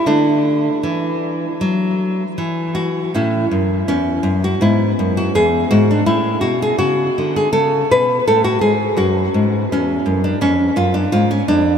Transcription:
0.06 D3 A3 D4
0.83 E3
1.61 F#3
2.38 E3
2.75 F#4
3.14 A2 C#4 E4
3.51 F#2
3.88 E2 C#4
4.23 F#2
4.44 F#4
4.61 G#2 B3 E4
4.99 F#2
5.17 F#4
5.35 E2 G#4
5.71 G#2 F#4
5.91 D4
6.06 A2 C#4 E4
6.41 B2 F#4
6.62 G#4
6.79 C#3 F#4
7.18 D3
7.36 G#4
7.53 C#3 A4
7.91 B2 B4
8.28 A2 A4
8.44 F#4
8.61 G#2 G#4
8.97 F#2 C#4 F#4
9.34 G#2
9.72 E2 C#4
10.06 F#2
10.24 D4
10.41 F2 C#4
10.76 F#2 F4
10.94 D4
11.12 G#2 F4
11.31 C#4
11.48 F2 D4

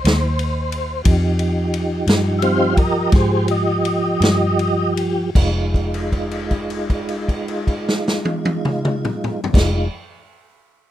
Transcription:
Already playing: C5
0.04 D#2, snare, ride
0.39 ride
0.72 ride
1.04 F2 F3 D#4 G4, kick, ride
1.39 ride
1.74 ride
2.07 G2, snare, ride
2.39 G3 C4 D#4 E5, ride
2.43 C5 F5
2.77 A#4 D#5, kick, ride
3.12 G#2 G#4 C5, kick, snare, ride
3.48 D#5, ride
3.85 ride
4.20 G2, snare, ride
4.59 ride
4.97 ride
5.35 F1 G#3 D#4 F4, kick, crash
5.74 kick, crash
5.94 crash
6.12 kick, crash
6.31 crash
6.51 kick, crash
6.70 crash
6.90 kick, crash
7.09 crash
7.28 kick, crash
7.48 crash
7.67 kick, crash
7.89 snare
8.08 snare
8.25 high tom
8.45 high tom
8.65 mid tom
8.85 mid tom
9.05 mid tom
9.24 mid tom
9.44 floor tom
9.53 F1 G#3 D#4 F4, kick, snare, crash

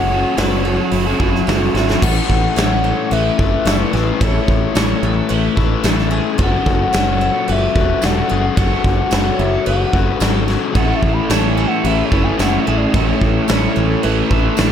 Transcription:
Already playing: F#1 C#4 F#4 A4 C#5 F#5
0.10 F#3 C#4 F#4 A4
0.36 F#1 F#3 C#4 F#4 A4 B4 C#5, snare, open hi-hat
0.64 F#3 C#4 F#4 A4
0.78 C#4 F#4 A4, muted overdriven electric guitar stroke
0.92 F#1 F#3 C#4 E4 F#4 A4, open hi-hat
1.07 C#4 F#4 A4
1.20 F#1 F#3 C#4 F#4 A4, kick
1.32 C#4 F#4 A4, muted overdriven electric guitar stroke, snare
1.47 F#1 F#3 C#4 F#4 A4, snare, open hi-hat
1.74 G#1 F#3 C#4 E4 F#4, snare
1.78 A4
1.89 C#4 F#4 A4, snare
2.01 A1 A3 C#4 E4 A4 F#5, kick, crash
2.30 A1, kick
2.56 A1 A3 C#4 E4 A4 C#5, snare, tambourine, crash
2.84 A4
3.11 A1 B4 E5, crash
3.38 F#1 C#4 E4 A4, kick
3.65 F#1 A3 C#4 E4 A4 B4, snare, tambourine, crash
3.92 A1 C#4 E4 G#4 A4, snare
4.19 A1 A3 C#4 E4 A4 C#5, kick, crash
4.23 A4
4.48 A1, kick
4.74 A1 A3 C#4 E4 A4 C#5, snare, tambourine, crash
5.03 A1 A4
5.29 A1 B4, crash
5.56 A1 C#4 E4 A4, kick
5.84 A1 A3 C#4 E4 A4, snare, tambourine, crash
5.99 snare
6.10 C#4 E4 G#4 A4
6.37 F#1 F#3 C#4 F#4 A4, kick, crash
6.43 F#5
6.66 F#1, kick
6.92 F#1 F#3 C#4 F#4 A4 C#5, snare, tambourine, crash
7.21 A4
7.48 F#1 B4 E5, crash
7.75 E1 C#4 F#4 A4, kick
8.01 E1 F#3 C#4 F#4 A4 F#5, snare, tambourine, crash
8.29 F#1 F#4 G#4 A4
8.34 C#4
8.56 F#1 F#3 C#4 F#4 A4 F#5, kick, crash
8.84 F#1, kick
9.10 F#1 F#3 C#4 F#4 A4 C#5, snare, tambourine, crash
9.39 F#1 A4 E5
9.65 F#1 B4 F#5, crash
9.93 F#1 C#4 F#4 A4, kick
10.20 G#1 F#3 C#4 F#4 A4, snare, tambourine, crash
10.47 C#4 F#4 G#4 A4, snare
10.74 A1 A3 C#4 E4 A4 F#5, kick, crash
10.95 E5
11.02 A1, kick
11.13 B5
11.29 A1 A3 C#4 E4 A4 C#5 A5, snare, tambourine, crash
11.49 G#5
11.57 A4
11.67 F#5
11.84 A1 A3 C#4 E4 A4 B4 E5, crash
12.05 C#5
12.11 F#1 C#4 E4 A4, kick
12.23 G#5
12.38 F#1 A3 C#4 E4 A4 F#5, snare, tambourine, crash
12.60 E5
12.65 A1 C#4 E4 G#4 A4
12.77 D5
12.94 A1 A3 C#4 E4 A4 C#5, kick, crash
13.21 A1, kick
13.47 A1 A3 C#4 E4 A4 C#5, snare, tambourine, crash
13.76 A1 A4
14.03 A1 A3 C#4 E4 A4 B4, crash
14.31 A1 C#4 E4 A4, kick
14.57 A1 A3 C#4 E4 A4, snare, tambourine, crash

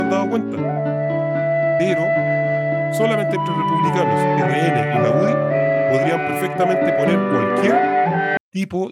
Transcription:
Already playing: A2 C#4 F#5
0.06 G4
0.31 C#4
0.57 D3
0.62 E5
0.68 F#5
0.76 E5
0.85 D4
1.10 E4
1.35 D4
1.62 E4
1.88 D4
2.15 D3
2.44 D4
2.72 E4
3.01 D4
3.29 E4
3.34 G3 B5
3.57 D4
3.83 D3
3.89 F#3 A5
4.09 D4
4.37 F#4 F#5
4.43 D3
4.67 D4
4.94 A2 F#4 D5
5.21 D4
5.50 C#3 E5
5.76 D4
6.02 F#4 F#5
6.06 D3
6.29 D4
6.55 C#3 F#4 E5
6.81 D4
7.06 B2 G3 D5
7.31 D4
7.57 D3 G4
7.62 F#5
7.83 D4
8.06 F#3 A5
8.10 D3 G4 G5

